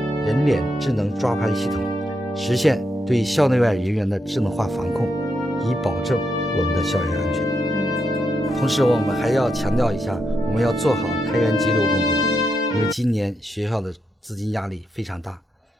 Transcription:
Already playing: D2 F#3 A3 D4 A4
0.52 F#4
1.04 G2 G3 A#3 D4 G4
4.18 G1 A#3 D4
4.66 A#3 A#4
5.15 C4
5.64 D4 D5
7.06 A3 D#4 C5
8.49 G4
9.91 F#1 D4
10.36 A4
11.30 D#4 C5
11.78 D4
12.25 A3
12.71 G1 G3 A#3 A#4

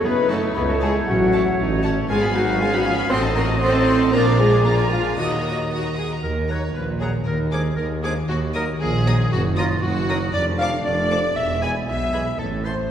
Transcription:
Already playing: C#4 C#5
0.04 F#1 F#2 A3 B3 D#4 G#4 B4 C#5 B5
0.21 C#4
0.29 A3 F#4 A4 C#5 F#5 A5
0.38 C#5
0.54 C#2 B3 G#4 B4 F#5 B5
0.67 A3 F#4 A4 A5
0.74 C#5
0.81 G#3 E4 G#4 C#5 F#5 G#5 A5
1.05 A1 A2 F#3 C#4 F#5
1.09 F#4
1.25 C#4
1.33 E4 C#5 F#5 A5
1.43 C#5
1.58 A1 D#4 F#5
1.76 C#5
1.83 C#4 C#5 F#5 A5
1.93 F#4
2.09 G#1 G#2 G#3 B3 F4 G#4 F5 G#5
2.22 F5 G#5 B5
2.27 B3
2.33 F#3 D#4 F#4 F5 F#5 G#5
2.44 F5 G#5 B5
2.60 G#3 C#4 F4 G#4 B4 F5 G#5
2.73 F#3 D#4 F#4 F5 F#5 G#5 B5
2.78 F5
2.85 F3 C#4 F4 F5 G#5
2.95 F4 F5 G#5 B5
3.09 A1 A2 F#3 C4 A4 C5 D#5 F#5 C6
3.22 D#5 A5
3.35 A#3 F#4 A#4 C5 F#5 A#5 C6
3.47 D#5 A5
3.60 C4 A4 C5 F#5 C6
3.74 D#5 A5
3.86 C5 F#5 C6
3.98 D#5 A5
4.12 A#1 F3 A#3 D4 F4 A#4 D5 F5 A#5
4.25 D5 F5 A#5
4.32 D4
4.37 G#3 F4 G#4 A#4 F5 G#5 A#5
4.49 F4 A#4 D5 F5 A#5
4.63 A#2 G#3 A#3 F4 A#4 D5 F5 A#5
4.77 D5 G#5 A#5
4.83 D4
4.91 F3 D4 F4 A#4 F5 A#5
5.01 G#4 A#4 D5 G#5 A#5
5.16 D#2 D#3 F#3 A#3 D#4 F#4 A#4 D#5 F#5 D#6
5.30 D#5 A#5
5.36 D#4
5.42 A#4 F#5 D#6
5.54 A#4 D#5 A#5
5.69 F#4 A#4 F#5 D#6
5.83 D#5 A#5
5.89 D#5
5.96 G#4 A#4 F#5 D#6
6.06 A#4 D#5
6.11 A#5
6.22 D#2 D#3 A#4
6.49 F#3 D#4 A#4 C#5 F#5 A#5
6.74 A#1 A#2 A#4 B4
7.00 F#3 D#4 F#4 G#4 A#4 F#5 A#5
7.25 D#2 D#3 A#4
7.51 F3 G#3 D4 G#4 A#4 G#5 D6
7.76 D#2 G#4 A#4
8.02 F3 G#3 D4 F4 G#4 A#4 G#5 D6
8.28 D#2 D#3 F#4
8.54 F#3 A#3 D#4 A#4 A#5 D#6
8.79 A#1 A#2 G#4 A#4
9.05 F#3 A#3 D#4 F#4 A#4 A#5 D#6
9.31 F#1 F#2 F#4
9.57 F#3 A#3 D#4 F4 A#4 A#5 D#6
9.82 F#1 F#2 F#4
10.08 F#3 A#3 D#4 A#4 A#5 D#6
10.33 F1 F2 A3 D4 D5
10.58 F3 A3 A4 F5 A5 D6
10.85 F1 F2 A4 D5
11.10 F3 A3 D4 A4 A5 D6
11.35 E1 E2 G#3 B3 E5
11.62 E3 G#3 G#4 G#5 B5
11.88 B1 B2 E4 E5
12.13 E3 G#4 G#5 B5
12.39 A1 A2 A3 C4 A4
12.65 E3 C4 E4 A4 C5 A5 C6

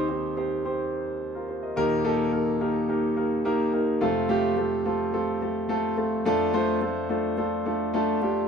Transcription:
Already playing: D#2 D#3 C4 D#4 G4 C5
0.09 C4 D#4 G4 C5
0.37 C4 D#4 G4 C5
0.65 C4 D#4 G4 C5
1.35 F4 A#4
1.48 G4 C5
1.63 A#4 D#5
1.76 D#2 A#2 A#3 D#4 G4 A#4
2.04 A#3 D#4 G4 A4
2.32 A#3 D#4 G4 A#4
2.61 A#3 D#4 G4 A#4
2.89 A#3 D#4 G4 A#4
3.16 A#3 D#4 G4 A#4
3.45 A#3 D#4 G4 A#4
3.73 A#3 D#4 G4 A#4
4.01 F2 C3 A3 C4 F4 A4
4.29 A3 C4 F4 G4
4.57 A3 C4 F4 A4
4.85 A3 C4 F4 A4
5.13 A3 C4 F4 A4
5.42 A3 C4 F4 A4
5.69 A3 C4 F4 A4
5.97 A3 C4 F4 A4
6.25 F2 F3 A3 D4 F4 A4
6.53 A3 D4 F4 C5
6.81 A3 D4 F4 A4
7.09 A3 D4 F4 A4
7.37 A3 D4 F4 A4
7.65 A3 D4 F4 A4
7.94 A3 D4 F4 A4
8.22 A3 D4 F4 G4

